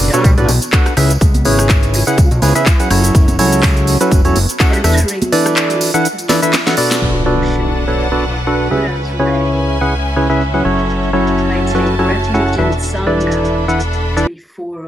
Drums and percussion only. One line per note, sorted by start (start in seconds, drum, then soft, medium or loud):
0.00 open hi-hat loud
0.13 closed hi-hat soft
0.13 tambourine soft
0.13 cabasa medium
0.24 kick loud
0.24 closed hi-hat medium
0.24 tambourine medium
0.24 cabasa medium
0.37 closed hi-hat soft
0.37 tambourine soft
0.37 cabasa soft
0.49 open hi-hat loud
0.49 tambourine loud
0.49 high conga medium
0.61 closed hi-hat soft
0.61 tambourine soft
0.61 cabasa medium
0.73 kick loud
0.73 clap loud
0.73 closed hi-hat medium
0.73 tambourine soft
0.73 cabasa medium
0.86 cross-stick medium
0.86 closed hi-hat soft
0.86 tambourine soft
0.86 cabasa soft
0.97 cross-stick medium
0.97 open hi-hat loud
0.97 tambourine medium
1.10 closed hi-hat soft
1.10 tambourine soft
1.10 cabasa medium
1.21 kick loud
1.21 closed hi-hat medium
1.21 tambourine medium
1.21 cabasa medium
1.34 closed hi-hat soft
1.34 tambourine soft
1.34 high conga medium
1.34 cabasa soft
1.45 open hi-hat loud
1.45 tambourine medium
1.58 cross-stick medium
1.58 tambourine soft
1.58 cabasa medium
1.69 kick loud
1.69 clap loud
1.69 closed hi-hat medium
1.69 tambourine soft
1.69 cabasa medium
1.83 closed hi-hat soft
1.83 tambourine soft
1.83 cabasa soft
1.94 open hi-hat loud
1.94 tambourine medium
2.07 closed hi-hat soft
2.07 tambourine soft
2.07 cabasa medium
2.18 kick loud
2.18 closed hi-hat medium
2.18 tambourine medium
2.18 cabasa medium
2.31 closed hi-hat soft
2.31 tambourine soft
2.31 cabasa soft
2.42 open hi-hat loud
2.42 tambourine medium
2.42 high conga medium
2.55 closed hi-hat soft
2.55 tambourine soft
2.55 cabasa medium
2.66 kick loud
2.66 clap loud
2.66 closed hi-hat medium
2.66 tambourine medium
2.66 cabasa medium
2.79 closed hi-hat soft
2.79 tambourine soft
2.79 cabasa soft
2.90 cross-stick medium
2.90 open hi-hat loud
2.90 tambourine medium
3.03 closed hi-hat soft
3.03 tambourine soft
3.03 cabasa medium
3.15 kick loud
3.15 closed hi-hat medium
3.15 tambourine soft
3.15 cabasa medium
3.28 closed hi-hat soft
3.28 tambourine soft
3.28 high conga medium
3.28 cabasa soft
3.39 open hi-hat loud
3.39 tambourine medium
3.52 closed hi-hat soft
3.52 cabasa medium
3.63 kick loud
3.63 clap loud
3.63 closed hi-hat medium
3.63 tambourine medium
3.63 cabasa medium
3.77 closed hi-hat soft
3.77 tambourine soft
3.77 cabasa soft
3.87 open hi-hat loud
3.87 tambourine medium
4.01 closed hi-hat soft
4.01 tambourine soft
4.01 cabasa medium
4.11 kick loud
4.11 closed hi-hat medium
4.11 tambourine medium
4.11 cabasa medium
4.25 closed hi-hat soft
4.25 tambourine soft
4.25 cabasa soft
4.36 open hi-hat loud
4.36 tambourine medium
4.36 high conga medium
4.49 closed hi-hat soft
4.49 tambourine soft
4.49 cabasa medium
4.60 kick loud
4.60 clap loud
4.60 closed hi-hat medium
4.60 tambourine soft
4.60 cabasa medium
4.73 cross-stick medium
4.73 closed hi-hat soft
4.73 tambourine soft
4.73 cabasa soft
4.84 cross-stick medium
4.84 open hi-hat loud
4.84 tambourine medium
4.97 closed hi-hat soft
4.97 tambourine soft
4.97 cabasa medium
5.08 closed hi-hat medium
5.08 tambourine soft
5.08 cabasa medium
5.22 closed hi-hat soft
5.22 tambourine soft
5.22 high conga medium
5.22 cabasa soft
5.32 open hi-hat loud
5.32 tambourine medium
5.46 cross-stick medium
5.46 closed hi-hat soft
5.46 tambourine soft
5.46 cabasa medium
5.56 clap loud
5.56 closed hi-hat medium
5.56 tambourine soft
5.56 cabasa medium
5.70 closed hi-hat soft
5.70 tambourine soft
5.70 cabasa soft
5.81 open hi-hat loud
5.81 tambourine medium
5.94 closed hi-hat soft
5.94 tambourine soft
5.94 cabasa medium
6.05 closed hi-hat medium
6.05 tambourine medium
6.05 cabasa medium
6.18 closed hi-hat soft
6.18 tambourine soft
6.18 cabasa soft
6.29 snare medium
6.29 open hi-hat loud
6.29 tambourine medium
6.29 high conga medium
6.42 closed hi-hat soft
6.42 tambourine soft
6.42 cabasa medium
6.53 snare medium
6.53 clap loud
6.53 closed hi-hat medium
6.53 tambourine medium
6.53 cabasa medium
6.67 snare medium
6.67 closed hi-hat soft
6.67 tambourine soft
6.67 cabasa soft
6.77 open hi-hat loud
6.77 tambourine loud
6.91 snare medium
6.91 tambourine soft
6.91 cabasa medium
7.02 cabasa soft
7.16 cabasa soft
7.40 cabasa medium
7.51 cabasa soft
7.64 cabasa soft
7.88 cabasa medium
7.99 cabasa soft
8.37 cabasa medium
8.47 cabasa soft
8.85 cabasa medium
8.96 cabasa soft
9.09 cabasa soft
9.33 cabasa medium
9.44 cabasa soft
9.58 cabasa soft
9.82 cabasa medium
9.93 cabasa soft
10.06 cabasa soft
10.30 cabasa medium
10.41 cabasa soft
10.54 cabasa soft
10.79 cabasa medium
10.90 cabasa soft
11.03 cabasa soft
11.27 cabasa medium
11.38 cabasa soft
11.51 cabasa soft
11.75 cabasa medium
11.86 cabasa soft
12.00 cabasa soft
12.24 cabasa medium
12.35 cabasa soft
12.48 cabasa soft
12.72 cabasa medium
12.83 cabasa soft
12.96 cabasa soft
13.20 cabasa medium
13.31 cabasa soft
13.45 cabasa soft
13.69 cabasa medium
13.80 cabasa soft
13.93 cabasa soft
14.17 cabasa medium